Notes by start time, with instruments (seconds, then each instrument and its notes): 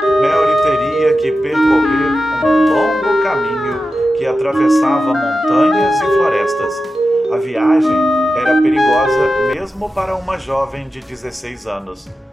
0.02 vibraphone G4, oboe D#5
0.33 vibraphone G#4
0.92 vibraphone A#4
1.23 vibraphone G4
1.52 vibraphone D#4, oboe A#4
1.82 vibraphone C#4, celesta G#4, oboe G#4
2.14 oboe A#4
2.42 vibraphone D#4, oboe C#5, celesta D#5
2.73 vibraphone G#4, oboe C5
3.02 vibraphone G4, oboe A#4
3.32 vibraphone G#4
3.92 vibraphone A#4
4.22 vibraphone G4
4.53 vibraphone D#4, oboe C#5
4.83 vibraphone C#4, oboe D#5
5.14 oboe F5, celesta G6
5.43 vibraphone D#4, oboe D#5
5.72 vibraphone G#4, oboe G#5
6.02 vibraphone G4, oboe C#5
6.34 vibraphone G#4
6.63 celesta A#5
6.95 vibraphone A#4
7.25 vibraphone G4
7.56 vibraphone D#4
7.84 vibraphone C4, oboe D#5
8.45 vibraphone D#4, oboe G5
8.75 vibraphone G#4, oboe G#5
9.05 vibraphone G4, oboe C5
9.36 vibraphone G#4